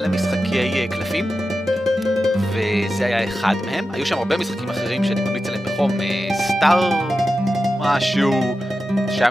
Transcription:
0.05 2.29 F#2 medium
0.13 0.22 D5 medium
0.23 0.31 D5 medium
0.33 0.43 D5 medium
0.42 1.19 A3 soft
0.52 0.60 D5 medium
0.62 0.71 D5 medium
0.72 0.82 D5 medium
0.91 1.00 D5 medium
1.01 1.09 D5 medium
1.11 1.21 D5 medium
1.20 1.96 A3 soft
1.30 1.38 D5 medium
1.39 1.49 D5 medium
1.50 1.59 D5 medium
1.67 1.75 C5 medium
1.76 1.85 C5 medium
1.86 1.96 C5 medium
1.97 2.30 A3 medium
2.05 2.15 C5 medium
2.16 2.23 C5 medium
2.24 2.34 C5 medium
2.34 4.55 G2 medium
2.43 2.50 A#4 medium
2.52 2.61 A#4 medium
2.62 2.71 A#4 medium
2.72 3.45 G3 medium
2.82 2.89 A#4 medium
2.90 2.99 A#4 medium
3.00 3.09 A#4 medium
3.19 3.25 A#4 medium
3.27 3.34 A#4 medium
3.35 3.45 A#4 medium
3.46 4.20 G3 medium
3.53 3.62 A#4 medium
3.63 3.72 A#4 medium
3.73 3.83 A#4 medium
3.93 4.00 A#4 medium
4.01 4.12 A#4 medium
4.13 4.22 A#4 medium
4.22 4.55 G3 medium
4.31 4.38 A#4 medium
4.39 4.48 A#4 medium
4.49 4.59 A#4 medium
4.58 6.95 B2 medium
4.67 4.76 D5 medium
4.77 4.85 D5 medium
4.86 4.96 D5 medium
4.97 5.78 G3 medium
5.06 5.15 D5 medium
5.16 5.24 D5 medium
5.26 5.36 D5 medium
5.45 5.54 D5 medium
5.55 5.66 D5 medium
5.67 5.78 D5 medium
5.79 6.60 G3 medium
5.89 5.98 D5 medium
5.99 6.09 D5 medium
6.10 6.21 D5 medium
6.30 6.38 G5 medium
6.39 6.48 G5 medium
6.49 6.60 G5 loud
6.61 6.95 G3 medium
6.71 6.80 G5 medium
6.82 6.90 G5 medium
6.91 7.00 G5 loud
7.00 9.25 C3 medium
7.10 7.17 F5 medium
7.19 7.26 F5 medium
7.27 7.36 F5 medium
7.38 8.12 G3 medium
7.47 7.54 F5 medium
7.55 7.63 F5 medium
7.64 7.74 F5 medium
7.84 7.93 D#5 medium
7.94 8.00 D#5 medium
8.02 8.12 D#5 medium
8.13 8.88 G3 medium
8.22 8.30 D#5 medium
8.32 8.40 D#5 medium
8.41 8.51 D#5 medium
8.61 8.69 D#5 medium
8.70 8.79 D#5 medium
8.80 8.90 D#5 medium
8.89 9.24 G3 medium
8.97 9.06 D#5 medium
9.07 9.16 D#5 medium
9.17 9.26 D#5 medium

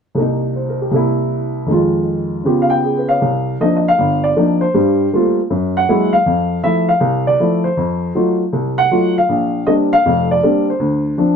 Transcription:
0.15 0.89 C2 medium
0.15 0.91 C3 soft
0.15 0.93 A#3 soft
0.20 0.95 D#4 medium
0.56 0.79 C5 soft
0.69 0.88 A#4 soft
0.82 1.01 G4 soft
0.91 1.68 C2 medium
0.91 1.69 C3 soft
0.91 1.70 A#3 soft
0.96 1.71 E4 medium
1.66 2.44 F2 soft
1.66 2.45 D#3 soft
1.70 2.46 G#3 soft
1.70 2.44 F4 medium
2.44 3.21 C#3 medium
2.44 3.22 B3 soft
2.44 3.22 F4 soft
2.44 3.22 G4 medium
2.62 2.71 F5 medium
2.70 3.06 G5 medium
2.84 3.07 G#4 soft
2.97 3.17 B4 soft
3.09 3.29 C#5 soft
3.09 3.61 F5 medium
3.21 3.55 C2 medium
3.60 3.86 F3 soft
3.60 3.87 A#3 soft
3.60 3.87 C4 soft
3.60 3.87 D4 soft
3.60 3.87 D#4 medium
3.60 3.75 D#5 medium
3.76 3.85 D#5 medium
3.88 4.26 F5 medium
3.98 4.31 G1 medium
4.24 4.62 D5 medium
4.36 4.62 F3 soft
4.36 4.62 A#3 soft
4.36 4.63 C4 soft
4.36 4.63 D4 soft
4.36 4.63 D#4 medium
4.61 5.33 C5 medium
4.74 5.07 G2 medium
4.74 5.07 G3 medium
5.13 5.39 G3 soft
5.13 5.39 A3 soft
5.13 5.39 A#3 soft
5.13 5.39 C4 soft
5.13 5.40 F4 medium
5.50 5.83 F#2 medium
5.77 6.11 F#5 medium
5.89 6.15 F#3 soft
5.89 6.15 G#3 soft
5.89 6.15 A#3 soft
5.89 6.15 E4 medium
6.13 6.60 F5 medium
6.26 6.59 F2 medium
6.64 6.90 F3 soft
6.64 6.90 A3 soft
6.64 6.90 E4 medium
6.64 6.89 E5 medium
6.89 7.24 F5 medium
7.00 7.34 C2 medium
7.27 7.66 D5 medium
7.39 7.66 F3 medium
7.39 7.66 A3 soft
7.39 7.66 E4 medium
7.64 8.36 C5 medium
7.77 8.10 F2 medium
8.15 8.41 F#3 medium
8.15 8.42 A3 soft
8.15 8.42 D#4 soft
8.15 8.42 F4 medium
8.53 8.86 C2 medium
8.78 9.13 F#5 medium
8.91 9.17 F#3 soft
8.91 9.17 A3 soft
8.91 9.18 D#4 soft
8.91 9.18 F4 medium
9.18 9.65 F5 medium
9.29 9.62 A#1 medium
9.67 9.93 G3 soft
9.67 9.93 A#3 soft
9.67 9.93 C4 soft
9.67 9.94 D4 medium
9.67 9.72 D#5 medium
9.93 10.28 F5 loud
10.05 10.38 F1 medium
10.05 10.38 F2 medium
10.31 10.66 D5 medium
10.43 10.69 G3 medium
10.43 10.69 A#3 soft
10.43 10.70 C4 soft
10.43 10.69 D4 soft
10.70 11.35 C5 medium
10.80 11.13 D2 medium
11.18 11.35 F3 soft
11.18 11.35 C4 soft
11.18 11.35 D4 medium

